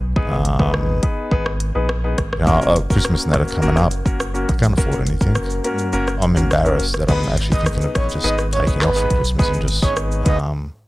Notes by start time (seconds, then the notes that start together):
Already playing: B1
0.16 G#1 B3 D#4 G#4 B4, kick
0.45 closed hi-hat
0.59 G#1 B3 D#4 G#4 B4, kick
0.74 cross-stick
1.02 B3 D#4 G#4 B4, kick, closed hi-hat
1.31 G#1 B3 D#4 G#4 B4, kick
1.46 cross-stick
1.60 closed hi-hat
1.75 A#1 B3 D#4 G#4 B4
1.89 cross-stick
2.04 B3 D#4 G#4 B4
2.18 G#1, kick, cross-stick, closed hi-hat
2.33 cross-stick
2.47 F#1 A#3 C#4 F#4 A#4, kick, shaker
2.62 shaker
2.76 closed hi-hat, shaker
2.90 F#1 A#3 C#4 F#4 A#4, kick, shaker
3.05 cross-stick, shaker
3.20 shaker
3.33 G#1 A#3 C#4 F#4 A#4, kick, cross-stick, closed hi-hat, shaker
3.48 shaker
3.62 F#1 A#3 C#4 F#4 A#4, shaker
3.77 cross-stick, shaker
3.91 closed hi-hat, shaker
4.05 F#1 A#3 C#4 F#4 A#4, kick, shaker
4.20 cross-stick, shaker
4.34 A#3 C#4 F#4 A#4, shaker
4.49 A#1, kick, closed hi-hat, shaker
4.63 shaker
4.77 F#1 A#3 C#4 F#4 A#4, kick, shaker
4.92 shaker
5.07 closed hi-hat, shaker
5.21 F#1 A#3 C#4 F#4 A#4, kick, shaker
5.35 cross-stick, shaker
5.50 shaker
5.64 A#3 C#4 F#4 A#4, closed hi-hat, shaker
5.78 shaker
5.93 F#1 A#3 C#4 F#4 A#4, shaker
6.07 cross-stick, shaker
6.22 closed hi-hat, shaker
6.36 G#1 A#3 C#4 F#4 A#4, shaker
6.51 cross-stick, shaker
6.65 A#3 C#4 F#4 A#4, shaker
6.79 F#1, closed hi-hat, shaker
6.94 cross-stick, shaker
7.08 G#1 B3 D#4 G#4 B4, kick, crash, shaker
7.23 shaker
7.37 closed hi-hat, shaker
7.52 G#1 B3 D#4 G#4 B4 D#5, kick, shaker
7.66 cross-stick, shaker
7.81 shaker
7.95 A#1 B3 D#4 G#4 B4 C#5, kick, cross-stick, closed hi-hat, shaker
8.09 shaker
8.24 G#1 B3 D#4 G#4 B4 D#5, shaker
8.38 cross-stick, shaker
8.52 C#5, closed hi-hat, shaker
8.67 G#1 B3 D#4 G#4 B4, kick, shaker
8.81 B4, cross-stick, clap, shaker
8.96 B3 D#4 G#4 B4, shaker
9.10 B1, kick, closed hi-hat, shaker
9.25 shaker
9.39 G#1 B3 D#4 G#4 B4, kick, shaker
9.54 shaker
9.68 closed hi-hat, shaker
9.82 G#1 B3 D#4 G#4 B4 C#5, kick, shaker
9.97 cross-stick, shaker
10.12 shaker
10.25 B3 D#4 G#4 B4 D#5, kick, closed hi-hat, shaker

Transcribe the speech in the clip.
Um, you know, uh, Christmas and that are coming up. I can't afford anything. I'm embarrassed that I'm actually thinking of just taking off for Christmas and just, um,